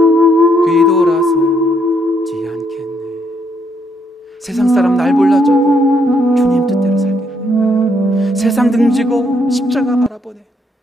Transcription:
0.00 0.47 E4 medium
0.00 7.75 A4 medium
0.47 0.72 F4 medium
0.72 0.99 E4 medium
0.99 1.24 F4 medium
1.24 2.15 E4 medium
4.51 5.07 B3 medium
5.05 6.08 C#4 medium
5.48 10.06 B4 medium
6.07 6.15 B3 medium
6.13 6.21 C#4 medium
6.20 6.70 B3 medium
6.69 7.16 G3 medium
7.43 7.82 A3 medium
7.82 7.89 A3 medium
7.88 8.41 G3 medium
8.39 8.73 A3 medium
8.71 8.81 B3 medium
8.79 8.89 C#4 medium
8.87 8.97 B3 medium
8.95 9.03 C#4 medium
9.01 9.11 B3 medium
9.10 9.21 C#4 soft
9.19 9.27 B3 medium
9.25 9.35 C#4 medium
9.33 9.42 B3 medium
9.40 9.50 C#4 medium
9.49 9.60 B3 medium
9.58 9.67 C#4 medium
9.65 9.76 B3 medium
9.75 9.85 C#4 medium
9.84 10.06 B3 medium

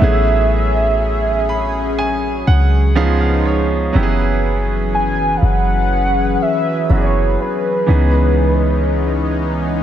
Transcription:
0.00 2.43 A1 loud
0.00 2.92 F#3 medium
0.00 2.92 A3 medium
0.00 2.92 B3 medium
0.00 2.93 C#4 medium
0.00 2.93 E4 medium
0.00 2.93 G#4 medium
0.00 2.72 E5 medium
1.49 1.95 B5 medium
1.99 2.44 G#5 medium
2.47 3.91 C#2 loud
2.47 2.93 F#5 medium
2.95 3.94 C#3 medium
2.95 3.94 F3 medium
2.95 3.94 G#3 medium
2.95 3.92 B3 medium
2.95 3.94 B3 medium
2.95 3.93 C#4 medium
2.95 3.94 D#4 medium
2.95 3.95 D#4 medium
2.95 3.94 F4 medium
2.95 3.95 G#4 medium
2.95 3.19 F5 medium
3.21 3.44 F5 medium
3.46 3.91 C#5 medium
3.93 5.38 F#1 loud
3.93 9.83 E3 medium
3.93 6.85 F#3 medium
3.93 7.84 F#3 medium
3.93 6.85 B3 medium
3.93 6.86 C#4 medium
3.93 7.84 C#4 medium
3.93 6.86 E4 medium
3.93 4.02 G4 medium
3.93 7.84 G#4 medium
3.93 7.84 B4 medium
4.03 6.90 G#4 medium
4.94 5.38 G#5 loud
5.37 5.45 F5 medium
5.42 6.37 F#1 loud
5.42 6.43 F#5 loud
6.42 6.93 E5 medium
6.89 7.37 F#1 loud
6.89 7.88 F#3 soft
6.89 7.86 B3 soft
6.89 7.87 C#4 soft
6.89 7.88 E4 soft
6.89 6.97 F#4 soft
6.89 7.40 C#5 medium
6.97 7.89 G#4 medium
7.41 9.32 B4 medium
7.86 9.83 C#2 loud
7.86 9.83 E3 medium
7.86 9.83 G#3 medium
7.86 9.80 B3 medium
7.86 9.83 B3 medium
7.86 9.83 C#4 medium
7.86 9.81 C#4 medium
7.86 9.83 D#4 medium
7.86 9.81 D#4 medium
7.86 9.82 G#4 medium

